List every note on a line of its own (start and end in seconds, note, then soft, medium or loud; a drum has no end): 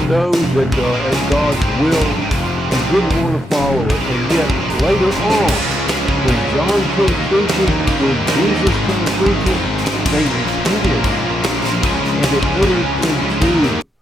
0.03 0.21 F1 medium
0.03 0.19 F2 medium
0.03 0.19 C3 medium
0.32 snare loud
0.32 open hi-hat soft
0.42 0.61 F1 medium
0.42 0.58 F2 medium
0.42 0.59 C3 medium
0.62 0.71 F1 medium
0.62 0.72 F2 soft
0.62 0.71 C3 medium
0.72 0.81 C#2 medium
0.72 0.81 C#3 medium
0.72 0.82 G#3 medium
0.72 kick medium
0.72 open hi-hat soft
0.82 0.91 C2 medium
0.82 0.91 C3 medium
0.82 0.91 G3 medium
0.92 1.11 A#1 medium
0.92 1.11 A#2 medium
0.92 1.11 F3 medium
0.92 1.12 A#3 loud
1.12 1.30 C#2 medium
1.12 1.31 C#3 medium
1.12 1.31 G#3 medium
1.12 1.31 C#4 loud
1.12 snare loud
1.12 open hi-hat soft
1.32 1.41 F1 medium
1.32 1.42 F2 medium
1.32 1.42 C3 medium
1.32 kick medium
1.42 1.51 A#1 medium
1.42 1.51 A#2 medium
1.42 1.52 F3 medium
1.52 1.61 F1 medium
1.52 1.61 F2 medium
1.52 1.61 C3 loud
1.52 open hi-hat soft
1.61 1.89 C2 medium
1.61 1.91 C3 medium
1.61 1.91 G3 medium
1.61 1.91 C4 medium
1.61 kick medium
1.91 2.01 F1 medium
1.91 2.01 F2 medium
1.91 2.01 C3 medium
1.91 snare medium
1.91 open hi-hat soft
2.01 2.10 A#1 medium
2.01 2.11 A#2 medium
2.01 2.11 F3 medium
2.01 kick loud
2.11 2.21 G1 medium
2.11 2.20 G2 medium
2.11 2.21 D3 loud
2.21 2.30 G#1 medium
2.21 2.30 G#2 medium
2.21 2.30 D#3 medium
2.31 2.68 F1 medium
2.31 2.70 F2 medium
2.31 2.69 C3 loud
2.31 2.71 F3 loud
2.31 kick medium
2.31 open hi-hat medium
2.70 3.07 C2 medium
2.70 3.09 C3 medium
2.70 3.10 G3 medium
2.70 3.10 C4 medium
2.70 snare loud
2.70 open hi-hat soft
3.10 3.20 F1 medium
3.10 3.19 F2 medium
3.10 3.19 C3 loud
3.10 kick medium
3.10 open hi-hat soft
3.20 3.39 F1 medium
3.20 3.36 F2 medium
3.20 3.36 C3 medium
3.50 snare loud
3.50 open hi-hat soft
3.60 3.79 F1 medium
3.60 3.76 F2 medium
3.60 3.76 C3 medium
3.80 3.89 F1 medium
3.80 3.90 F2 medium
3.80 3.89 C3 medium
3.89 3.99 C#2 medium
3.89 3.99 C#3 medium
3.89 3.99 G#3 medium
3.89 kick loud
3.89 open hi-hat soft
4.00 4.09 C2 medium
4.00 4.09 C3 medium
4.00 4.09 G3 medium
4.09 4.28 A#1 medium
4.09 4.29 A#2 medium
4.09 4.29 F3 medium
4.09 4.29 A#3 loud
4.29 4.48 C#2 medium
4.29 4.49 C#3 medium
4.29 4.49 G#3 medium
4.29 4.49 C#4 medium
4.29 snare medium
4.29 open hi-hat soft
4.48 4.59 F1 medium
4.48 4.58 F2 medium
4.48 4.58 C3 medium
4.48 kick medium
4.59 4.68 A#1 medium
4.59 4.68 A#2 medium
4.59 4.69 F3 medium
4.68 4.78 F1 medium
4.68 4.78 F2 medium
4.68 4.78 C3 medium
4.68 open hi-hat soft
4.79 5.07 C2 medium
4.79 5.08 C3 medium
4.79 5.08 G3 medium
4.79 5.09 C4 medium
4.79 kick medium
5.08 5.18 F1 medium
5.08 5.18 F2 medium
5.08 5.18 C3 medium
5.08 snare medium
5.18 5.27 A#1 medium
5.18 5.28 A#2 medium
5.18 5.29 F3 medium
5.28 5.38 G1 medium
5.28 5.38 G2 medium
5.28 5.39 D3 medium
5.28 snare medium
5.38 5.48 G#1 medium
5.38 5.48 G#2 medium
5.38 5.48 D#3 medium
5.48 5.66 C#2 medium
5.48 5.86 C#3 medium
5.48 5.87 G#3 loud
5.48 5.88 C#4 loud
5.48 6.28 F4 loud
5.48 kick loud
5.48 crash loud
5.48 crash medium
5.67 5.86 C#2 medium
5.67 snare soft
5.87 6.06 C#2 medium
5.87 6.06 C#3 medium
5.87 6.07 G#3 medium
5.87 6.07 C#4 medium
5.87 snare loud
5.87 crash medium
6.07 6.27 C#2 medium
6.07 6.25 C#3 medium
6.07 6.26 G#3 medium
6.07 6.26 C#4 medium
6.07 kick medium
6.27 6.46 A#2 medium
6.27 6.65 C#3 loud
6.27 6.65 G#3 loud
6.27 6.66 C#4 loud
6.27 7.07 F4 medium
6.27 kick medium
6.27 crash medium
6.47 6.66 C#2 medium
6.66 6.86 C#2 medium
6.66 6.86 C#3 medium
6.66 6.86 G#3 medium
6.66 6.86 C#4 medium
6.66 snare loud
6.66 crash medium
6.87 7.05 C#2 medium
6.87 7.06 C#3 medium
6.87 7.06 G#3 medium
6.87 7.06 C#4 medium
7.07 7.26 D#2 loud
7.07 7.45 D#3 loud
7.07 7.86 G3 medium
7.07 7.45 A#3 medium
7.07 7.47 D#4 loud
7.07 kick loud
7.07 crash medium
7.26 7.45 D#2 medium
7.46 7.65 D#2 medium
7.46 7.65 D#3 medium
7.46 7.66 A#3 medium
7.46 7.66 D#4 loud
7.46 snare loud
7.46 crash medium
7.66 7.86 D#2 medium
7.66 7.85 D#3 medium
7.66 7.85 A#3 medium
7.66 7.86 D#4 loud
7.66 kick medium
7.86 8.05 C#3 medium
7.86 8.25 D#3 medium
7.86 8.65 G3 medium
7.86 8.26 A#3 loud
7.86 8.26 D#4 loud
7.86 kick medium
7.86 crash medium
8.07 8.25 D#2 medium
8.26 8.45 D#2 medium
8.26 8.45 D#3 medium
8.26 8.46 A#3 medium
8.26 8.46 D#4 medium
8.26 snare loud
8.26 crash medium
8.46 8.64 D#2 medium
8.46 8.65 D#3 medium
8.46 8.65 A#3 loud
8.46 8.65 D#4 medium
8.66 8.85 G#1 medium
8.66 9.05 G#2 loud
8.66 9.05 D#3 loud
8.66 9.06 G#3 loud
8.66 9.45 C4 loud
8.66 9.45 D#4 loud
8.66 kick loud
8.66 crash medium
8.86 9.04 G#1 medium
8.86 snare soft
9.06 9.24 G#1 medium
9.06 9.25 G#2 medium
9.06 9.26 D#3 medium
9.06 9.26 G#3 loud
9.06 snare loud
9.06 crash medium
9.26 9.44 G#1 loud
9.26 9.44 G#2 medium
9.26 9.44 D#3 medium
9.26 9.45 G#3 loud
9.26 kick medium
9.45 9.64 F2 medium
9.45 9.83 G#2 loud
9.45 9.84 D#3 medium
9.45 9.84 G#3 loud
9.45 10.05 C4 medium
9.45 10.05 D#4 medium
9.45 kick medium
9.45 crash medium
9.66 9.84 G#1 medium
9.78 snare soft
9.84 10.04 G#1 medium
9.84 10.03 G#2 medium
9.84 10.04 D#3 medium
9.84 10.04 G#3 medium
9.84 snare loud
9.84 crash medium
10.05 10.24 A#1 medium
10.05 10.24 A#2 loud
10.05 10.25 F3 loud
10.05 10.24 A#3 loud
10.05 10.83 C#4 loud
10.05 kick loud
10.05 crash loud
10.25 10.43 A#1 medium
10.25 10.63 A#2 medium
10.25 10.65 F3 loud
10.25 10.64 A#3 loud
10.25 crash medium
10.46 10.63 A#1 medium
10.46 snare soft
10.65 10.83 A#1 medium
10.65 10.83 A#2 medium
10.65 10.85 F3 medium
10.65 10.84 A#3 medium
10.65 snare loud
10.65 crash medium
10.84 11.03 A#1 medium
10.84 11.02 A#2 medium
10.84 11.03 F3 medium
10.84 11.03 A#3 medium
10.84 11.62 C#4 medium
10.84 kick medium
11.03 11.22 G#2 medium
11.03 11.41 A#2 loud
11.03 11.42 F3 loud
11.03 11.42 A#3 loud
11.03 kick medium
11.03 crash medium
11.23 11.42 A#1 medium
11.43 11.62 A#1 medium
11.43 11.61 A#2 medium
11.43 11.62 F3 medium
11.43 11.62 A#3 medium
11.43 snare loud
11.43 crash medium
11.62 11.81 A#1 medium
11.62 11.81 A#2 medium
11.62 11.82 F3 medium
11.62 11.82 A#3 medium
11.62 snare medium
11.82 12.02 C#2 medium
11.82 12.21 C#3 loud
11.82 12.61 F3 medium
11.82 12.22 G#3 loud
11.82 12.23 C#4 loud
11.82 kick loud
11.82 crash medium
12.03 12.21 C#2 medium
12.03 snare soft
12.23 12.41 C#2 medium
12.23 12.41 C#3 medium
12.23 12.41 G#3 medium
12.23 12.42 C#4 loud
12.23 snare loud
12.23 crash medium
12.42 12.61 C#2 medium
12.42 12.62 C#3 medium
12.42 12.62 G#3 medium
12.42 12.62 C#4 medium
12.42 kick medium
12.63 12.81 A#2 medium
12.63 13.01 C#3 loud
12.63 13.41 F3 medium
12.63 13.01 G#3 loud
12.63 13.02 C#4 loud
12.63 kick medium
12.63 crash medium
12.82 13.01 C#2 medium
13.02 13.20 C#2 medium
13.02 13.21 C#3 medium
13.02 13.21 G#3 medium
13.02 13.22 C#4 medium
13.02 snare loud
13.02 crash medium
13.22 13.40 C#2 medium
13.22 13.41 C#3 medium
13.22 13.41 G#3 medium
13.22 13.41 C#4 medium
13.41 13.60 D#2 medium
13.41 13.81 D#3 loud
13.41 13.82 G3 medium
13.41 13.81 A#3 medium
13.41 13.82 D#4 loud
13.41 kick loud
13.41 crash medium
13.62 13.80 D#2 medium
13.62 snare soft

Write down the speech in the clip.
nose at, uh, at God's will and didn't want to follow it. And yet later on, when John came preaching, when Jesus came preaching, they repented and they entered into